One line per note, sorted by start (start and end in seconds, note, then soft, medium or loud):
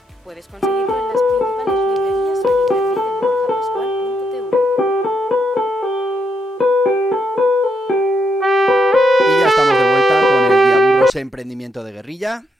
0.63 0.88 G4 medium
0.88 1.14 A4 medium
1.15 1.41 B4 medium
1.41 1.67 A4 medium
1.67 2.41 G4 medium
2.45 2.70 B4 medium
2.70 2.96 G4 medium
2.97 3.22 A4 medium
3.23 3.49 B4 medium
3.49 3.75 A4 medium
3.75 4.49 G4 medium
4.53 4.79 B4 medium
4.79 5.04 G4 medium
5.04 5.30 A4 medium
5.31 5.56 B4 medium
5.57 5.82 A4 medium
5.82 6.56 G4 medium
6.60 6.86 B4 medium
6.86 7.12 G4 medium
7.12 7.37 A4 medium
7.38 7.64 B4 medium
7.64 7.90 A4 medium
7.90 8.63 G4 medium
8.42 8.95 G4 medium
8.68 8.93 B4 medium
8.94 9.47 B4 medium
8.94 9.19 C5 medium
9.20 9.45 G4 medium
9.45 9.73 A4 loud
9.45 9.72 A4 medium
9.71 10.49 G4 medium
9.71 10.20 B4 medium
10.23 10.49 B4 medium
10.49 10.73 G4 medium
10.49 11.03 G4 medium
10.74 11.00 G4 medium
11.01 11.10 B4 medium
11.01 11.10 C5 medium